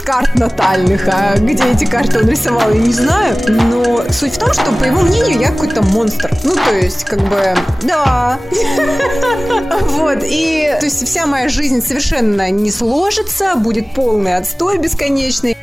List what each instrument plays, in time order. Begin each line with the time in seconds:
0.12 string machine F#2 C#3 G#3 F#4 C#5, closed hi-hat
0.25 closed hi-hat, high woodblock
0.37 kick, closed hi-hat
0.50 closed hi-hat
0.62 clap
0.74 closed hi-hat, high woodblock
0.87 kick, closed hi-hat
0.99 closed hi-hat
1.05 closed hi-hat
1.12 closed hi-hat, high woodblock
1.18 closed hi-hat
1.36 kick, closed hi-hat
1.49 closed hi-hat
1.61 clap, closed hi-hat, high woodblock
1.73 kick, closed hi-hat
1.86 closed hi-hat
1.98 closed hi-hat
2.11 string machine C#2 B3 F4 D#5, closed hi-hat, high woodblock
2.15 high woodblock
2.19 high woodblock
2.23 kick, closed hi-hat
2.36 closed hi-hat
2.48 closed hi-hat, high woodblock
2.60 clap, closed hi-hat
2.73 kick, closed hi-hat
2.76 closed hi-hat
2.79 closed hi-hat
2.82 closed hi-hat
2.85 closed hi-hat
2.93 closed hi-hat
2.98 high woodblock
3.02 closed hi-hat
3.04 closed hi-hat, high woodblock
3.10 kick, closed hi-hat, high woodblock
3.16 high woodblock
3.22 closed hi-hat
3.25 closed hi-hat
3.27 closed hi-hat
3.30 closed hi-hat
3.32 closed hi-hat
3.35 closed hi-hat
3.39 closed hi-hat
3.43 closed hi-hat
3.47 closed hi-hat, high woodblock
3.59 kick, clap, closed hi-hat
3.72 closed hi-hat
3.84 closed hi-hat, high woodblock
3.97 closed hi-hat
4.09 string machine D#2 D#3 C#4 F#4 F5, synth texture D#4 D#5, kick, closed hi-hat
4.21 closed hi-hat
4.34 closed hi-hat
4.46 kick, closed hi-hat, high woodblock
4.59 clap, closed hi-hat
4.71 closed hi-hat
4.74 closed hi-hat
4.76 closed hi-hat
4.78 closed hi-hat
4.81 closed hi-hat
4.83 closed hi-hat, high woodblock
4.96 kick, closed hi-hat
5.02 kick
5.08 kick, closed hi-hat
5.14 kick
5.21 closed hi-hat, high woodblock
5.33 closed hi-hat
5.45 kick, closed hi-hat
5.58 closed hi-hat
5.70 closed hi-hat, high woodblock
5.83 kick, closed hi-hat
5.86 closed hi-hat
5.89 closed hi-hat
5.92 closed hi-hat
6.07 closed hi-hat
6.20 closed hi-hat, high woodblock
6.32 kick, closed hi-hat
6.35 closed hi-hat
6.38 closed hi-hat
6.42 closed hi-hat
6.45 closed hi-hat
6.48 closed hi-hat
6.51 closed hi-hat
6.54 clap, closed hi-hat
6.57 clap, closed hi-hat, high woodblock
6.62 clap
6.64 clap
6.67 clap, closed hi-hat
6.82 kick, closed hi-hat
6.94 closed hi-hat
7.07 closed hi-hat, high woodblock
7.19 kick, clap, closed hi-hat
7.25 clap
7.31 clap
7.38 clap
7.44 closed hi-hat
7.56 clap, closed hi-hat, high woodblock
7.69 kick, closed hi-hat
7.81 closed hi-hat
7.93 closed hi-hat, high woodblock
8.06 string machine C#4 F#4 A#4, kick, clap, floor tom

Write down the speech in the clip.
карт натальных, а где эти карты он рисовал, я не знаю. Но суть в том, что, по его мнению, я какой-то монстр. Ну, то есть, как бы, да. Вот, и, то есть, вся моя жизнь совершенно не сложится, будет полный отстой бесконечный.